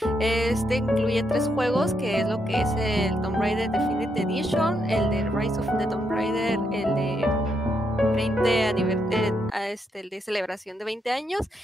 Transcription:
<<
  \new Staff \with { instrumentName = "Grand piano" } { \time 12/8 \key d \major \tempo 4. = 51 a'4 cis''8 d''4 e''8 fis''4 g''8 fis''4 d''8 | e''4 fis''4. e''8 d''4 cis''8 b'4 a'8 | }
  \new Staff \with { instrumentName = "Grand piano" } { \clef bass \time 12/8 \key d \major d,8 a,8 a8 d'8 fis8 a,8 d,8 fis8 a8 d'8 fis8 a,8 | cis,8 cis8 a8 e'8 g8 cis8 d,8 a,8 a8 fis'8 fis8 a,8 | }
>>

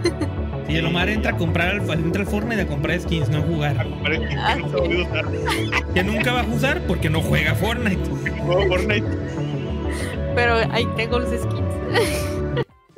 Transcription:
<<
  \new Staff \with { instrumentName = "Analog synth lead" } { \time 4/4 \key d \major \tempo 4 = 95 r1 | r1 | r1 | r1 |
cis''2 d''2 | }
  \new Staff \with { instrumentName = "String machine" } { \time 4/4 \key d \major << { b'1~ | b'1~ | b'1~ | b'1 |
fis'1 | } \\ { <d fis a e'>1~ | <d fis a e'>1~ | <d fis a e'>1~ | <d fis a e'>1~ |
<d fis a e'>1 | } >> }
  \new Staff \with { instrumentName = "Synth arpeggio sound" } { \clef bass \time 4/4 \key d \major d,16 fis,16 d,16 cis16 d,16 d16 d,16 d,16 a,16 fis,16 d,16 a,16 d,16 fis,16 d,16 cis16 | d,16 d16 d,16 d,16 a,16 fis,16 d,16 a,16 d,16 fis,16 d,16 cis16 d,16 d16 d,16 d,16 | a,16 fis,16 d,16 a,16 d,16 fis,16 d,16 cis16 d,16 d16 d,16 d,16 a,16 fis,16 d,16 a,16 | d,16 fis,16 d,16 cis16 d,16 d16 d,16 d,16 a,16 fis,16 cis16 d16 cis16 d,16 d,16 fis,16 |
d,16 fis,16 d,16 cis16 fis,16 d16 d,16 d,16 a,16 fis,16 d,16 a,16 d,16 fis,16 d,16 cis16 | }
  \new Staff \with { instrumentName = "Analog synth bass" } { \clef bass \time 4/4 \key d \major d,1~ | d,1~ | d,1~ | d,1 |
d,1 | }
>>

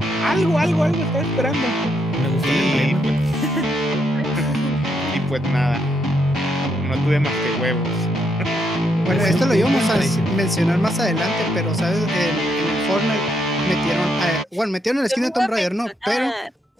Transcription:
\new Staff \with { instrumentName = "Distorted electric guitar" } { \clef bass \time 4/4 \key a \major \tempo 4 = 100 <a, e a>8 <a, e>8 <a, e>8 <a, e>8 <a, e>8 <a, e a>8 <a, e>8 <a, e>8 | <d a d'>8 <d a>8 <d a>8 <d a>8 <d a d'>8 <d a>8 <d a>8 <d a>8 | <fis, cis fis>8 <fis, cis>8 <fis, cis>8 <fis, cis>8 <fis, cis>8 <fis, cis fis>8 <fis, cis>8 <fis, cis>8 | <a, e a>8 <a, e>8 <a, e>8 <a, e>8 <a, e a>8 <a, e>8 <a, e>8 <a, e>8 |
<a, e a>8 <a, e>8 <a, e>8 <a, e>8 <a, e>8 <a, e a>8 <a, e>8 <a, e>8 | <d a d'>8 <d a d'>8 <d a d'>8 <d a d'>8 <d a d'>8 <d a d'>8 <d a d'>8 <d a d'>8 | }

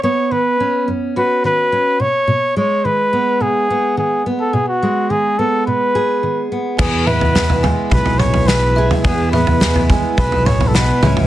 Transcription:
<<
  \new Staff \with { instrumentName = "Kalimba" } { \time 4/4 \key e \major \tempo 4 = 106 r1 | r1 | r1 | b'8 e''8 b'8 gis''8 b'8 b''8 b'8 e''8 |
b'8 e''8 b'8 gis''8 b'8 b''8 b'8 e''8 | }
  \new Staff \with { instrumentName = "Trumpet" } { \time 4/4 \key e \major cis''8 b'4 r8 b'8 b'4 cis''8~ | cis''8 cis''8 b'4 gis'4 gis'8 r16 a'16 | gis'16 fis'8. gis'8 a'8 b'4. r8 | gis'8 b'4 r8 b'8 cis''8 b'8. r16 |
gis'8 b'4 r8 b'8 cis''16. a'32 b'8. r16 | }
  \new Staff \with { instrumentName = "Twelve-string acoustic guitar" } { \clef bass \time 4/4 \key e \major r1 | r1 | r1 | <e, b, e gis b e'>8 <e gis b e'>8 <e, b, e gis b e'>8 <e gis b e'>8 <e gis b e'>8 <e b e'>8 <e, b, e gis b e'>8 <e gis b e'>8 |
<e, b, e gis b e'>8 <e gis b e'>8 <e, b, e gis b e'>8 <e gis b e'>8 <e gis b e'>8 <e gis b e'>8 <e, b, e gis b e'>8 <gis cis' e'>8 | }
  \new Staff \with { instrumentName = "Steel-string acoustic guitar" } { \clef bass \time 4/4 \key e \major << { b4 cis'4 fis'4 cis'8 r8 | r8 gis4 b4 b4 b8~ | b8 gis4 b4 gis'4 b8 | b8 b4 gis2 gis'8 |
b8 b4 gis2 <e gis cis' e'>8 | } \\ { b,8 dis4 fis,4 dis4 b,8 | b,4 dis4 b,4 dis4 | b,4 dis4 b,4 dis4 | e,4 e4 b,4 e4 |
e,4 e4 b,8 a,8 b,8 cis8 | } >> }
  \new Staff \with { instrumentName = "Fingered electric bass" } { \clef bass \time 4/4 \key e \major r1 | r1 | r1 | e,2 b,,2 |
e,2 b,,4. cis,8 | }
  \new DrumStaff \with { instrumentName = "Drums" } \drummode { \time 4/4 r4 r4 r4 r4 | r4 r4 r4 r4 | r4 r4 r4 r4 | <cymc bd tomfh>8 toml16 tomfh16 <sn tomfh>16 tomfh16 tomfh8 <bd tomfh>16 tomfh16 <tomfh toml>16 <tomfh toml>16 sn8. tomfh16 |
<bd tomfh>8 toml16 tomfh16 <sn tomfh>16 tomfh16 <bd tomfh>8 <bd tomfh>16 tomfh16 <tomfh toml>16 <tomfh toml>16 sn8 toml16 tomfh16 | }
>>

